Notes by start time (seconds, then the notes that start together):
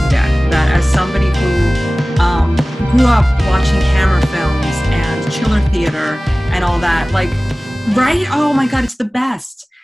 Already playing: C2 F5
0.10 D#3 G3 A#3 C4 G4 D#5 G5, kick, open hi-hat
0.52 C2, open hi-hat
0.68 D#5
0.73 C2 D5, snare
0.93 snare, open hi-hat
1.15 C2
1.33 D#3 A#3 C4 G4 C5, open hi-hat
1.56 G1
1.75 open hi-hat
1.98 snare
2.16 kick, open hi-hat
2.38 D#2
2.57 snare, open hi-hat
2.79 C2
2.98 F5, open hi-hat
3.20 F5, kick
3.34 F5
3.38 D#3 A#3 C4 G4 D#5, kick, open hi-hat
3.63 snare
3.81 C2, open hi-hat
4.02 C2 D5
4.22 snare, open hi-hat
4.43 C2
4.61 D#3 A#3 C4 G4 C5, open hi-hat
4.84 G1, closed hi-hat
5.04 open hi-hat
5.27 snare
5.45 C2, snare, open hi-hat
5.66 kick
5.86 G4, snare, open hi-hat
6.07 closed hi-hat
6.27 G1 D#3 A#3 C4 G4, kick, open hi-hat
6.48 kick
6.66 B2 F3 G#3 G4 B4, kick, open hi-hat
7.09 G1 C5, open hi-hat
7.31 G1, snare
7.49 snare, open hi-hat
7.71 G1
7.91 B2 F3 G#3 G4 D5, open hi-hat
8.13 G2
8.32 C5, open hi-hat
8.55 snare
8.73 kick, open hi-hat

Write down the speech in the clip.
deck. That as somebody who um, grew up watching Hammer films and Chiller Theater and all that. Like, right? Oh my God, it's the best.